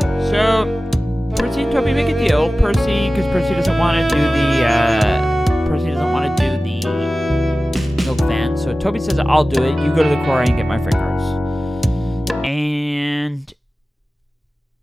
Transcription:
0.00 0.89 F#1 medium
0.00 1.29 F#3 medium
0.00 1.30 C#4 medium
0.00 1.30 E4 medium
0.00 1.31 A#4 medium
0.00 1.31 F#5 medium
0.00 kick medium
0.00 closed hi-hat medium
0.04 1.05 A#3 medium
0.93 1.80 A#1 medium
0.93 kick medium
0.93 closed hi-hat medium
1.32 1.42 A3 medium
1.37 2.66 F#3 medium
1.37 2.76 A#3 medium
1.37 2.66 C#4 medium
1.37 2.67 E4 medium
1.37 1.45 G4 soft
1.37 2.68 E5 medium
1.37 cross-stick loud
1.37 closed hi-hat medium
1.46 2.71 A#4 medium
1.85 2.30 F#1 medium
2.29 2.71 A#1 medium
2.29 kick medium
2.29 closed hi-hat medium
2.73 3.62 B1 medium
2.73 4.02 B2 medium
2.73 4.03 D3 medium
2.73 4.03 B3 medium
2.73 3.70 C#4 medium
2.73 4.04 A4 medium
2.73 4.04 C#5 medium
2.73 kick medium
2.73 closed hi-hat medium
3.65 4.07 A1 medium
3.65 5.06 E4 loud
3.65 closed hi-hat medium
4.10 4.98 C#2 medium
4.10 5.39 B2 medium
4.10 5.39 B3 medium
4.10 5.40 D4 medium
4.10 5.40 A4 medium
4.10 cross-stick medium
4.10 closed hi-hat medium
4.14 5.41 C#5 medium
5.01 5.44 D2 medium
5.01 5.67 F#4 loud
5.01 kick medium
5.01 closed hi-hat medium
5.46 6.34 E2 medium
5.46 6.75 E3 medium
5.46 6.76 B3 medium
5.46 6.77 E4 medium
5.46 6.76 F#4 medium
5.46 6.77 D5 medium
5.46 kick loud
5.46 closed hi-hat medium
5.95 6.36 F#4 medium
6.37 7.25 F#2 medium
6.37 6.56 D4 medium
6.37 kick medium
6.37 closed hi-hat medium
6.82 8.12 E3 medium
6.82 8.12 B3 medium
6.82 7.82 E4 medium
6.82 8.13 F#4 medium
6.82 8.13 G4 medium
6.82 closed hi-hat medium
6.87 8.14 B4 medium
7.30 7.71 C#2 medium
7.73 8.16 C#2 medium
7.73 snare medium
7.73 closed hi-hat medium
7.98 snare medium
8.19 9.07 D2 medium
8.19 9.48 E3 medium
8.19 9.48 D4 medium
8.19 9.49 E4 medium
8.19 9.49 F#4 medium
8.19 8.28 B4 medium
8.19 kick medium
8.19 closed hi-hat medium
8.29 9.53 C#5 medium
9.10 9.52 C#2 medium
9.10 closed hi-hat medium
9.55 10.43 E2 medium
9.55 10.84 D3 medium
9.55 10.85 D4 medium
9.55 10.85 E4 medium
9.55 10.86 F#4 medium
9.55 cross-stick medium
9.55 closed hi-hat medium
9.59 9.64 D5 medium
9.65 10.89 E5 medium
9.78 10.00 B4 medium
10.00 10.22 F#4 medium
10.00 10.22 A4 medium
10.24 10.89 D4 medium
10.24 10.89 F#4 medium
10.46 10.89 E1 medium
10.46 kick medium
10.46 closed hi-hat medium
10.91 11.79 F#1 medium
10.91 12.20 F#3 medium
10.91 12.21 C#4 medium
10.91 12.21 E4 medium
10.91 12.22 A#4 medium
10.91 12.22 F#5 medium
10.91 kick loud
10.91 closed hi-hat medium
11.83 12.47 A#1 medium
11.83 kick medium
11.83 closed hi-hat medium
12.27 12.47 F#3 medium
12.27 12.47 A#3 medium
12.27 12.47 C#4 medium
12.27 12.47 E4 medium
12.27 12.47 A#4 medium
12.27 cross-stick medium
12.27 closed hi-hat medium
12.32 12.47 E5 medium

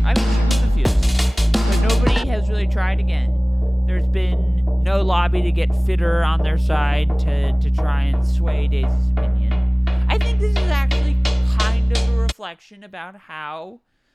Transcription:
0.00 0.67 A1 medium
0.16 snare loud
0.16 closed hi-hat medium
0.51 closed hi-hat medium
0.68 0.84 F#1 medium
0.85 1.28 B1 medium
0.85 kick loud
0.85 closed hi-hat medium
1.03 closed hi-hat soft
1.09 closed hi-hat soft
1.15 closed hi-hat soft
1.19 closed hi-hat medium
1.37 2.08 A1 medium
1.37 closed hi-hat medium
1.54 snare loud
1.54 closed hi-hat medium
1.72 closed hi-hat soft
1.90 closed hi-hat medium
2.07 2.23 F#1 loud
2.07 kick medium
2.07 cross-stick medium
2.16 cross-stick medium
2.24 7.77 B1 medium
2.24 closed hi-hat medium
2.24 crash medium
2.58 closed hi-hat medium
2.93 closed hi-hat medium
3.28 closed hi-hat medium
3.62 closed hi-hat medium
3.97 closed hi-hat medium
4.32 closed hi-hat medium
4.67 closed hi-hat medium
5.01 closed hi-hat medium
5.35 closed hi-hat medium
5.70 closed hi-hat medium
6.05 closed hi-hat medium
6.39 closed hi-hat medium
6.73 closed hi-hat medium
6.92 closed hi-hat soft
7.10 closed hi-hat medium
7.27 closed hi-hat soft
7.44 closed hi-hat medium
7.78 12.33 B1 medium
7.78 closed hi-hat medium
8.13 closed hi-hat medium
8.48 closed hi-hat medium
8.83 closed hi-hat medium
9.17 closed hi-hat medium
9.51 closed hi-hat medium
9.87 closed hi-hat medium
10.21 closed hi-hat medium
10.56 closed hi-hat medium
10.91 closed hi-hat medium
11.25 closed hi-hat medium
11.60 closed hi-hat medium
11.95 closed hi-hat medium
12.29 closed hi-hat medium

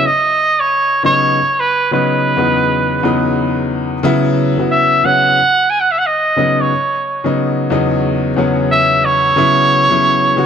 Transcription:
0.06 0.61 D#5 loud
0.60 1.05 C#5 loud
1.03 1.37 C#3 medium
1.03 1.37 F#3 medium
1.03 1.37 B3 medium
1.03 1.37 D#4 medium
1.03 1.61 C#5 loud
1.60 1.92 B4 loud
1.91 2.31 C#3 medium
1.91 2.32 F#3 medium
1.91 2.32 B3 medium
1.91 2.32 D#4 medium
1.91 3.67 B4 loud
2.37 2.96 E2 medium
2.37 2.96 C#3 medium
2.37 2.97 F#3 medium
2.37 2.97 B3 medium
2.37 2.97 D#4 medium
3.03 3.92 E2 medium
3.03 3.92 C#3 medium
3.03 3.93 F#3 medium
3.03 3.93 B3 medium
3.03 3.93 D#4 loud
4.03 4.48 C#3 loud
4.03 4.49 F#3 loud
4.03 4.49 B3 loud
4.03 4.49 E4 loud
4.58 4.98 C#3 medium
4.58 4.98 F#3 medium
4.58 4.99 B3 medium
4.58 4.99 F#4 medium
4.71 5.07 E5 loud
5.04 5.37 C#3 medium
5.04 5.37 F#3 medium
5.04 5.38 B3 medium
5.04 5.38 C#4 medium
5.04 5.71 F#5 loud
5.70 5.82 G#5 loud
5.80 5.93 F#5 medium
5.91 6.00 E5 loud
5.99 6.08 F#5 medium
6.06 6.62 D#5 loud
6.36 6.70 C#3 medium
6.36 6.70 F#3 medium
6.36 6.71 B3 medium
6.36 6.71 D#4 medium
6.61 7.26 C#5 medium
7.24 7.65 C#3 medium
7.24 7.65 F#3 medium
7.24 7.65 B3 medium
7.24 7.65 D#4 medium
7.70 8.30 E2 loud
7.70 8.30 C#3 medium
7.70 8.30 F#3 medium
7.70 8.30 B3 medium
7.70 8.30 D#4 loud
8.36 9.26 E2 medium
8.36 9.26 C#3 medium
8.36 9.26 F#3 medium
8.36 9.26 B3 medium
8.36 9.27 C#4 loud
8.72 9.06 E5 loud
9.05 10.46 C#5 loud
9.36 9.81 C#3 loud
9.36 9.82 F#3 medium
9.36 9.82 B3 medium
9.36 9.82 E4 loud
9.90 10.31 C#3 medium
9.90 10.31 F#3 medium
9.90 10.31 B3 medium
9.90 10.32 E4 medium
10.36 10.46 C#3 medium
10.36 10.46 F#3 medium
10.36 10.46 B3 medium
10.36 10.46 F#4 loud

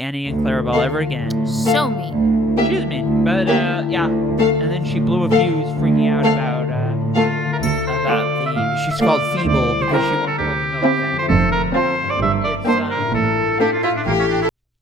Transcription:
0.27 0.66 D2 soft
0.27 2.11 D3 soft
0.44 0.74 F4 soft
0.59 0.89 D4 soft
0.73 0.82 A3 soft
0.73 1.05 F4 soft
0.73 0.82 A4 soft
0.73 0.81 F5 soft
0.91 1.20 D4 soft
1.06 1.35 F4 soft
1.20 1.58 A2 soft
1.20 1.50 D4 soft
1.37 1.65 F4 soft
1.51 1.80 D4 soft
1.65 1.73 A3 soft
1.65 1.95 F4 soft
1.65 1.74 A4 soft
1.65 1.74 F5 soft
1.81 2.41 D4 soft
1.97 2.14 F4 soft
2.12 2.50 D2 soft
2.12 3.01 D3 soft
2.27 2.56 E4 soft
2.42 2.71 D4 soft
2.57 2.65 A#3 soft
2.57 2.86 E4 soft
2.57 2.65 G4 soft
2.57 2.66 E5 soft
2.72 3.31 D4 soft
2.87 3.46 E4 soft
3.02 3.41 D2 soft
3.02 3.92 D3 soft
3.17 3.95 A#3 soft
3.32 3.62 D4 soft
3.47 3.57 A#3 soft
3.47 3.76 E4 soft
3.47 3.56 G4 soft
3.47 3.57 E5 soft
3.63 4.23 D4 soft
3.78 3.95 E4 soft
3.93 4.31 D2 medium
3.93 5.77 D3 soft
4.08 4.38 F4 soft
4.24 4.53 D4 soft
4.38 4.46 A3 soft
4.38 4.69 F4 soft
4.38 4.47 A4 soft
4.38 4.48 F5 soft
4.54 4.84 D4 soft
4.70 4.99 F4 soft
4.85 5.23 A2 medium
4.85 5.15 D4 soft
5.00 5.30 F4 soft
5.16 5.46 D4 soft
5.30 5.38 A3 soft
5.30 5.60 F4 soft
5.30 5.39 A4 soft
5.30 5.40 F5 soft
5.47 6.08 D4 soft
5.62 6.23 F4 soft
5.78 6.16 D2 medium
5.78 7.44 D3 medium
5.93 7.48 A3 soft
6.09 6.38 D4 soft
6.23 6.31 A3 soft
6.23 6.53 F4 soft
6.23 6.32 A4 soft
6.23 6.32 F5 soft
6.39 6.69 D4 soft
6.54 6.84 F4 soft
6.70 7.08 A2 soft
6.70 7.00 D4 soft
6.85 7.15 F4 soft
7.01 7.31 D4 soft
7.15 7.25 A3 soft
7.15 7.47 F4 soft
7.15 7.49 F4 medium
7.15 7.24 A4 soft
7.15 7.23 F5 soft
7.32 9.50 D4 soft
7.45 9.29 D3 soft
7.45 7.53 F4 soft
7.50 9.43 A3 soft
7.50 7.57 A#4 soft
7.54 9.45 F4 soft
7.59 9.47 A4 soft
7.63 8.00 D2 soft
7.63 8.00 D2 medium
7.63 7.86 A4 medium
7.63 triangle soft
7.87 8.11 C5 medium
8.09 8.44 A3 soft
8.09 8.44 F4 soft
8.09 8.44 D5 medium
8.09 8.43 F5 soft
8.46 8.51 E5 medium
8.56 8.92 A2 soft
8.56 8.90 F5 medium
8.91 8.96 E5 soft
9.01 9.36 A3 soft
9.01 9.36 F4 soft
9.01 9.35 D5 medium
9.01 9.36 F5 soft
9.30 11.23 D3 soft
9.35 11.25 G3 soft
9.35 9.42 C5 medium
9.39 11.28 E4 soft
9.43 11.25 C5 soft
9.48 9.84 D2 medium
9.48 9.84 D5 medium
9.82 9.93 C5 medium
9.93 10.28 C4 soft
9.93 10.27 E4 soft
9.93 10.27 A#4 medium
9.93 10.27 G5 medium
10.27 10.38 A4 medium
10.38 10.75 D2 medium
10.38 10.83 G4 medium
10.83 11.18 C4 medium
10.83 11.18 E4 medium
10.83 11.18 G4 medium
10.83 11.19 G5 medium
11.12 12.14 F2 soft
11.17 12.17 A3 soft
11.17 11.24 C5 medium
11.21 12.19 F4 soft
11.26 11.66 F2 medium
11.26 11.51 A4 medium
11.26 12.21 C5 soft
11.30 11.66 F1 medium
11.52 11.62 A#4 medium
11.75 12.09 C4 soft
11.75 12.09 F4 medium
11.75 12.12 C5 medium
11.75 12.10 A5 medium
12.03 13.07 G2 soft
12.07 13.09 A#3 soft
12.07 12.21 D5 medium
12.12 12.99 D4 soft
12.17 12.57 G1 medium
12.17 13.14 A#4 soft
12.21 12.58 G2 medium
12.21 12.32 E5 medium
12.44 12.55 D5 medium
12.66 13.02 A#3 soft
12.66 13.02 D4 soft
12.66 12.78 C5 medium
12.66 13.01 G5 soft
12.91 13.14 A#4 medium
12.96 13.88 A2 soft
13.00 14.03 D4 soft
13.05 14.05 F4 soft
13.09 13.51 A1 medium
13.09 14.02 A4 soft
13.14 13.51 A2 medium
13.14 13.60 A4 medium
13.59 13.95 A3 soft
13.59 13.69 D4 soft
13.59 13.72 G4 medium
13.59 13.95 F5 soft
13.73 13.83 F4 medium
13.83 13.89 E4 medium
13.83 13.92 F4 soft
13.89 14.49 A2 soft
13.94 14.49 C#4 soft
13.94 14.02 D4 medium
13.98 14.49 E4 soft
14.03 14.44 A1 soft
14.03 14.44 A2 soft
14.03 14.41 G4 soft
14.03 14.49 A4 soft
14.07 14.12 A#3 soft
14.19 14.24 C#4 medium
14.30 14.42 D4 soft
14.42 14.47 E4 soft
14.42 14.48 A4 soft

